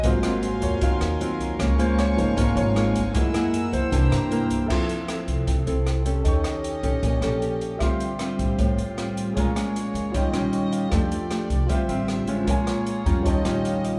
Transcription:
0.03 G#1 G#2 F#3 A#3 C4 F4 A#4 C5 F5 G#5 C6, kick, closed hi-hat
0.23 F#3 C4 F4, cross-stick, closed hi-hat
0.43 closed hi-hat
0.62 D#2 C#5, kick, closed hi-hat
0.81 D#2 D#3 F#3 C4 F4 F5, kick, closed hi-hat
1.01 D#2, cross-stick, closed hi-hat
1.21 F#3 C4 F4, closed hi-hat
1.40 kick, closed hi-hat
1.59 C#2 C#3 G#3 A#3 F4 F5 G#5 C#6, kick, cross-stick, closed hi-hat
1.78 G#3 A#3 F4 C5, closed hi-hat
1.99 C#5, cross-stick, closed hi-hat
2.17 G#1 F3 A#3 D#4 C5, kick, closed hi-hat
2.36 G#1 G#2 G#3 A#3 F4 A#4, kick, closed hi-hat
2.56 G#1 C#5, closed hi-hat
2.75 G#3 A#3 F4, cross-stick, closed hi-hat
2.95 kick, closed hi-hat
3.14 F#2 F#3 G#3 A#3 E4 G#4 A#4 F#5 E6, kick, closed hi-hat
3.34 A#3 E4 G#4, cross-stick, closed hi-hat
3.54 closed hi-hat
3.73 C#2 C5, kick, closed hi-hat
3.91 C2 C3 E3 A#3 D4 E4 G4 C5 G5 A#5, kick, closed hi-hat
4.11 G2, cross-stick, closed hi-hat
4.31 A#3 E4 G4 A#4, closed hi-hat
4.50 kick, closed hi-hat
4.66 F2 F3 C4 A4 E5, kick, cross-stick, crash
4.70 E4 F4 A4 C6
4.89 closed hi-hat
5.08 C4 E4 A4, cross-stick, closed hi-hat
5.28 C2, kick, closed hi-hat
5.47 C2 C3, kick, closed hi-hat
5.67 C2 C4 E4 A4, closed hi-hat
5.87 cross-stick, closed hi-hat
6.05 C#4 G4 A4, closed hi-hat
6.22 D#2 D#3 C#4 G4 A4 D#5 G5, kick, closed hi-hat
6.28 C#6
6.44 cross-stick, closed hi-hat
6.64 closed hi-hat
6.83 A#1 C#4 G4 A4, kick, closed hi-hat
7.02 A#1 A#2, kick, closed hi-hat
7.21 A#1 C#4 G4 A4, cross-stick, closed hi-hat
7.42 closed hi-hat
7.61 closed hi-hat
7.77 D2 D3 C4 F4 G4 E5 F5, kick, cross-stick, closed hi-hat
7.81 G3 C4 F4 C6
8.00 closed hi-hat
8.19 G3 C4 F4, cross-stick, closed hi-hat
8.39 A1, kick, closed hi-hat
8.58 A1 A2, kick, closed hi-hat
8.78 A1, closed hi-hat
8.97 G3 C4 F4, cross-stick, closed hi-hat
9.17 closed hi-hat
9.33 A#1 A#2 G#3 A#3 C#4 G#4 C#5, kick, closed hi-hat
9.37 F4 F5 A#5
9.56 G#3 C#4 F4, cross-stick, closed hi-hat
9.76 closed hi-hat
9.94 C#2, closed hi-hat
10.12 D#2 D#3 G3 C#4 F4 G4 C#5 D#5, kick, closed hi-hat
10.18 G5
10.34 A#1 G3 C#4 F4, cross-stick, closed hi-hat
10.53 C#6, closed hi-hat
10.72 F5, closed hi-hat
10.89 F2 F3 A3 D4 F4 G4 A4 D5, kick, cross-stick, closed hi-hat
10.95 G5
11.12 closed hi-hat
11.30 A3 D4 G4, cross-stick, closed hi-hat
11.50 C2, kick, closed hi-hat
11.67 D2 D3 G3 C4 F4 G4 C5 E5, kick, closed hi-hat
11.73 G5
11.89 A1 G3 C4 F4, closed hi-hat
12.08 cross-stick, closed hi-hat
12.27 G#3 C#4 F4, closed hi-hat
12.44 A#1 A#2 A#3 F4 G#4 A#4 C#5, kick, closed hi-hat
12.49 C#5 G#5
12.67 cross-stick, closed hi-hat
12.86 closed hi-hat
13.06 F2 G3 C#4 F4 A#5, kick, closed hi-hat
13.23 D#2 D#3 C#4 F4 G4 C#5 D#5 A5, kick, closed hi-hat
13.28 G5
13.45 A#1 G3 C#4 F4 G5, cross-stick, closed hi-hat
13.64 F5, closed hi-hat
13.84 D#5, closed hi-hat

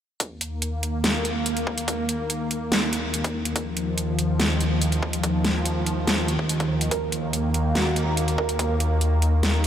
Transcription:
0.20 D#2 D#3 A#3, kick, closed hi-hat
0.41 closed hi-hat
0.62 closed hi-hat
0.83 closed hi-hat
1.04 snare, closed hi-hat
1.25 closed hi-hat
1.46 closed hi-hat
1.57 closed hi-hat
1.67 kick
1.78 closed hi-hat
1.88 kick, closed hi-hat
2.09 closed hi-hat
2.30 closed hi-hat
2.51 closed hi-hat
2.72 snare, closed hi-hat
2.93 closed hi-hat
3.14 closed hi-hat
3.24 kick, closed hi-hat
3.45 closed hi-hat
3.56 F3, kick, closed hi-hat
3.77 closed hi-hat
3.98 closed hi-hat
4.19 closed hi-hat
4.40 snare, closed hi-hat
4.61 closed hi-hat
4.82 closed hi-hat
4.92 closed hi-hat
5.03 kick
5.13 closed hi-hat
5.24 kick, closed hi-hat
5.44 snare, closed hi-hat
5.65 closed hi-hat
5.86 closed hi-hat
6.07 snare, closed hi-hat
6.28 closed hi-hat
6.39 kick
6.49 closed hi-hat
6.60 kick, closed hi-hat
6.81 closed hi-hat
6.91 A#3 A#4, kick, closed hi-hat
7.12 closed hi-hat
7.33 closed hi-hat
7.54 closed hi-hat
7.75 F#4, snare, closed hi-hat
7.96 closed hi-hat
8.17 closed hi-hat
8.28 closed hi-hat
8.38 A#4, kick
8.49 closed hi-hat
8.59 kick, closed hi-hat
8.80 closed hi-hat
9.01 closed hi-hat
9.22 closed hi-hat
9.43 snare, closed hi-hat

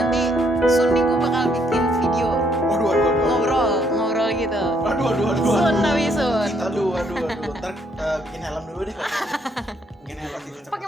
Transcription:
Already playing: E2 E3 B3 E4 G#4 C#5
0.10 B3
0.36 E4
0.62 B3 B4
0.91 E3
1.17 B2
1.45 E3
1.72 E2 A4
2.04 E3
2.33 C4
2.62 E4
2.93 C4 G#4
3.25 E4
3.57 C4
3.91 E4
4.25 C4
4.61 E3
5.00 C3
5.12 E2
5.27 B2
5.37 E3
5.43 G#3
5.59 B3
5.72 E4

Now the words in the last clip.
nanti soon nih gue bakal bikin video Waduh, waduh, waduh, waduh. ngobrol, waduh. ngobrol gitu. Aduh, aduh, aduh. Soon aduh, tapi aduh. soon. Aduh, aduh, aduh. Ntar eh, bikin helm dulu deh. bikin helm dulu. Pakai